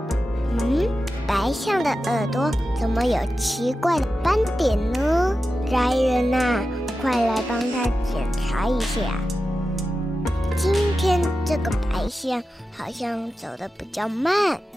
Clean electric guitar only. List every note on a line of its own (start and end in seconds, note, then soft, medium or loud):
1.80 2.03 A#4 medium
2.04 2.29 C#5 medium
2.29 2.52 C5 medium
2.53 2.77 A#4 medium
2.77 3.94 G#4 medium
5.92 6.15 D5 medium
6.16 6.40 C#5 medium
6.40 6.86 B4 medium
6.88 7.11 A4 medium
7.13 7.82 F#4 medium
10.27 10.50 C#5 medium
10.51 10.74 C5 medium
10.75 10.98 A#4 medium
11.00 11.69 F#4 medium